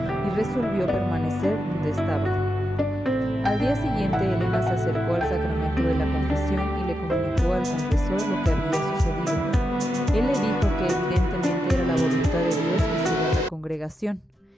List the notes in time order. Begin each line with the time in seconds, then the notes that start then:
Already playing: E1 D3 G3 B3 D4 E4 E5
0.09 G4
0.63 E4
0.88 G1 D3 B3 F#4 D5
1.43 D4
1.98 E4
2.25 F#4
2.79 D4 D5
3.05 A1 C3 E3 A3 C4 E4 A4 C5
3.45 G5
3.60 D4
4.13 E4 F#5
4.41 F#4
4.53 E5
4.67 F#5
4.95 E4
5.21 D2 D3 G3 A3 G4 G5
5.77 C4
6.30 D4
6.57 G4
7.10 E4 C5
7.38 D3 G3 B3 E4 B4, kick, riser, shaker
7.65 shaker
7.78 shaker
7.92 D4, kick, shaker
8.19 shaker
8.46 E4, kick, shaker
8.73 G4, shaker
9.00 kick, shaker
9.27 E4, shaker
9.53 B3 F#4 B4, kick, shaker
9.81 shaker
9.94 shaker
10.07 D4, kick, shaker
10.35 shaker
10.62 E4, kick, shaker
10.89 F#4, shaker
11.16 kick, shaker
11.44 D4, shaker
11.70 C3 E3 A3 C4 E4 A4, kick, shaker
11.98 shaker
12.11 shaker
12.24 D4, kick, shaker
12.51 shaker
12.79 E4, kick, shaker
13.05 F#4, shaker
13.33 kick, shaker